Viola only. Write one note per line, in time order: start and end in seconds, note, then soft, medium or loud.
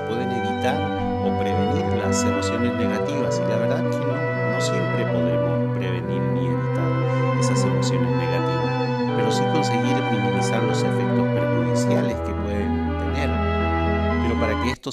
0.00 0.21 D3 soft
0.20 0.49 G3 soft
0.48 0.75 B3 soft
0.74 1.00 D4 soft
0.98 1.27 B3 soft
1.26 1.53 G3 soft
1.51 1.80 D3 soft
1.79 2.07 G3 soft
2.05 2.32 B3 soft
2.31 2.59 D4 soft
2.58 2.85 B3 soft
2.83 3.08 G3 soft
3.09 3.35 D3 soft
3.34 3.61 F#3 soft
3.59 3.86 B3 soft
3.84 4.12 D4 soft
4.11 4.37 B3 soft
4.35 4.60 F#3 soft
4.58 4.84 D3 soft
4.82 5.09 F#3 soft
5.07 5.33 B3 soft
5.31 5.56 D4 soft
5.54 5.81 B3 soft
5.79 6.02 F#3 soft
6.03 6.30 G3 soft
6.28 6.54 B3 soft
6.53 6.78 C4 soft
6.77 7.04 E4 soft
7.02 7.30 C4 soft
7.29 7.58 B3 soft
7.56 7.85 G3 soft
7.84 8.14 B3 soft
8.12 8.39 C4 soft
8.37 8.62 E4 soft
8.61 8.87 C4 soft
8.85 9.10 B3 soft
9.10 9.34 D3 soft
9.33 9.61 G3 soft
9.59 9.85 B3 soft
9.83 10.09 D4 soft
10.08 10.35 B3 soft
10.33 10.60 G3 soft
10.59 10.86 D3 soft
10.85 11.12 G3 soft
11.11 11.37 B3 soft
11.36 11.63 D4 soft
11.61 11.88 B3 soft
11.87 12.11 G3 soft
12.12 12.39 E3 soft
12.38 12.64 G#3 soft
12.62 12.88 B3 soft
12.86 13.11 D4 soft
13.10 13.36 B3 soft
13.35 13.61 G#3 soft
13.60 13.87 E3 soft
13.86 14.13 G#3 soft
14.12 14.39 B3 soft
14.37 14.64 D4 soft
14.63 14.74 B3 soft